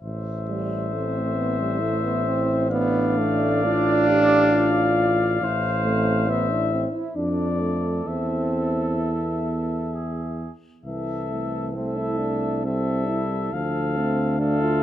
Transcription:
0.00 5.37 A1 medium
0.00 2.67 C5 medium
0.00 2.66 E5 medium
0.48 0.94 G3 medium
0.92 1.38 A3 medium
0.92 1.82 C4 medium
1.36 1.62 B3 medium
1.60 1.83 G3 medium
1.80 2.05 A3 medium
1.80 2.69 E4 medium
2.04 2.27 B3 medium
2.26 2.71 C4 loud
2.69 3.20 B3 loud
2.69 3.65 D4 medium
2.69 5.45 D5 medium
2.69 6.31 F5 medium
3.18 3.66 A3 loud
3.63 5.41 D4 loud
3.63 4.09 F4 medium
4.08 4.55 G4 medium
4.53 5.41 F4 loud
5.41 6.85 A1 medium
5.41 5.84 E4 medium
5.41 6.89 C5 medium
5.84 6.29 A3 medium
5.84 6.29 C4 medium
6.27 6.52 B3 medium
6.27 7.17 E4 medium
6.27 6.89 E5 medium
6.50 6.73 D4 medium
6.71 6.97 C4 medium
6.95 7.18 E4 medium
7.15 8.03 F2 medium
7.15 7.78 D4 medium
7.15 7.62 D4 medium
7.15 9.95 A4 medium
7.15 8.09 D5 medium
7.61 8.08 A3 medium
8.06 10.48 E2 medium
8.06 9.02 C4 medium
8.06 10.35 E4 medium
8.06 10.52 E5 medium
9.00 9.92 B3 medium
9.94 10.53 G#4 soft
10.85 13.49 C2 medium
10.85 11.28 E3 medium
10.85 11.72 A4 medium
10.85 11.72 E5 medium
11.31 11.78 E3 medium
11.31 11.75 A3 medium
11.74 12.67 A3 medium
11.74 11.99 C4 medium
11.74 12.64 A4 medium
11.74 12.64 E5 medium
11.98 12.20 E4 medium
12.18 12.66 D4 medium
12.64 13.52 G3 medium
12.64 13.11 C4 medium
12.64 13.52 A4 medium
12.64 13.54 E5 medium
13.09 13.53 E4 medium
13.52 14.83 D2 medium
13.52 13.99 F3 medium
13.52 14.39 A4 medium
13.52 14.40 F5 medium
13.96 14.83 A3 medium
13.96 14.41 C4 medium
14.39 14.64 D4 medium
14.39 14.83 A4 medium
14.39 14.83 F5 medium
14.62 14.83 F4 medium

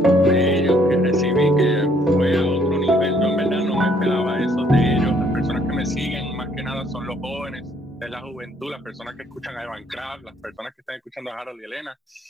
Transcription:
0.04 2.04 F#2 medium
0.04 0.69 C#5 medium
0.27 0.61 F#4 soft
0.47 0.69 G#4 soft
0.68 1.04 F#4 soft
0.68 1.34 B4 medium
0.92 1.26 F#3 soft
1.13 1.49 F#4 soft
1.35 1.73 D3 soft
1.35 2.07 A4 medium
1.60 1.97 F#4 soft
1.82 2.07 D4 soft
2.07 4.68 F#2 soft
2.07 2.88 B4 medium
2.33 2.77 F#4 soft
2.61 2.88 G#4 soft
2.88 3.33 F#4 soft
2.88 4.22 E5 medium
3.17 3.63 G#3 soft
3.46 3.93 F#4 soft
3.74 4.25 F#3 soft
3.74 4.67 G#5 soft
3.74 4.69 B5 soft
3.80 4.70 F#6 soft
4.06 4.59 F#4 soft
4.39 4.71 B3 soft
4.69 9.02 F#1 soft
4.69 9.02 C#2 soft
4.69 9.02 E3 soft
4.69 9.02 F#3 soft
4.69 9.03 A3 soft
4.69 9.03 C#4 soft
4.69 9.02 F#5 soft

